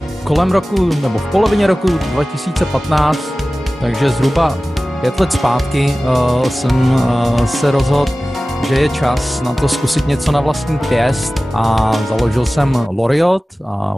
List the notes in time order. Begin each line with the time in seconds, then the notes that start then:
Already playing: D#3 B3 D#4 F4 A#4 C#5
0.08 G#1, open hi-hat, high conga
0.22 G1, closed hi-hat
0.35 F#1 F3 A#3 C#4 F4 G#4, kick, closed hi-hat
0.49 closed hi-hat
0.63 closed hi-hat, muted conga
0.76 F#1, kick, closed hi-hat
0.91 snare, high conga
1.04 A#3 C#4 F4 A#4, closed hi-hat
1.17 F1 A#3 C#4 F4 G#4 A#5, closed hi-hat, low conga
1.25 A#4
1.32 closed hi-hat
1.46 F#1 C#5 F#5, kick, snare, crash
1.87 F#1 G#4 C#5, kick, snare
2.00 C#2 D#3 B3 D#4 F#4 G#4 D#5, kick, snare, crash
2.07 F#4
2.56 F#1 D#3 A#3 C#4 D#4 G#4 A#4, kick, crash
2.70 closed hi-hat
2.84 F#1, closed hi-hat, muted conga
2.96 C#4 D#4 G#4 A4, kick, closed hi-hat
3.04 A#4
3.12 snare, high conga
3.25 closed hi-hat
3.39 C#2, kick, closed hi-hat
3.53 closed hi-hat
3.66 kick, closed hi-hat, muted conga
3.80 A#1
3.93 C#4 D#4 G#4 A4, closed hi-hat
4.01 A#4
4.08 A#1, snare, closed hi-hat
4.22 snare, high conga
4.35 C#2, kick, closed hi-hat
4.49 F2, closed hi-hat, high conga
4.63 E2, closed hi-hat, high conga
4.76 D#2 C#3 F#3 G#3 C#4 F4 F#4 G#4 F5, kick, closed hi-hat
5.04 closed hi-hat, muted conga
5.17 D#2 C#4 F4 F#4 G4, kick, closed hi-hat
5.25 G#4
5.33 snare, high conga
5.59 C#2, kick, closed hi-hat, muted conga, low conga
5.74 closed hi-hat
5.87 C#2, closed hi-hat, muted conga, low conga
6.14 D#2 A#4 D#5, closed hi-hat
6.28 A#4 F5, closed hi-hat
6.41 D#5 G#5, snare, high conga
6.55 C#5 F#5, snare
6.68 G#1 C3 A#3 B3 F4 F#4 A#4 F5, kick, crash, high conga
6.75 C4
6.83 snare, closed hi-hat, high conga
6.97 closed hi-hat
7.25 G#1, closed hi-hat, muted conga
7.36 C4 F4 F#4 C5, kick, closed hi-hat
7.53 snare, high conga
7.66 closed hi-hat
7.79 G#1, kick, closed hi-hat, muted conga
7.93 closed hi-hat
8.07 kick, closed hi-hat, muted conga
8.21 F#1
8.34 C4 F4 F#4 A#4, closed hi-hat
8.49 F1, closed hi-hat
8.61 snare, high conga
8.76 F1 F4 A#4, kick, snare, closed hi-hat
8.89 D#2 C5 F5, closed hi-hat, high conga
9.02 D2 A#4 D#5, closed hi-hat, high conga
9.16 C#2 D#3 B3 D#4 F4 G#4 B4, kick, closed hi-hat
9.44 closed hi-hat, muted conga
9.57 C#2 D#4 F4 G#4 B4, kick, closed hi-hat
9.72 snare, high conga
9.85 closed hi-hat
9.98 C#2, kick, closed hi-hat, muted conga, low conga
10.12 closed hi-hat
10.26 B1, kick, closed hi-hat, muted conga, low conga
10.40 A#4 D#5
10.54 B1 D#5 G#5, snare, closed hi-hat
10.67 B4 F5, closed hi-hat
10.80 G1 B2 A3 D4 E4 A4 A#4, snare, high conga
10.88 B4
11.09 G1, mid tom, high conga
11.23 floor tom, high conga
11.36 F#1 A#2 G#3 C#4 D#4 G#4 A#4, kick, closed hi-hat
11.51 closed hi-hat
11.64 F#1, closed hi-hat, muted conga
11.77 C#4 D#4 G#4 A4, kick, closed hi-hat
11.84 A#4
11.93 snare, high conga
12.19 C#2, kick, closed hi-hat
12.33 closed hi-hat
12.46 kick, closed hi-hat, muted conga
12.60 A#1, closed hi-hat
12.74 closed hi-hat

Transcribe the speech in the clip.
Kolem roku, nebo v polovině roku 2015 takže zhruba pět let zpátky uh, jsem uh, se rozhodl, že je čas na to zkusit něco na vlastní pěst a založil jsem Loriot a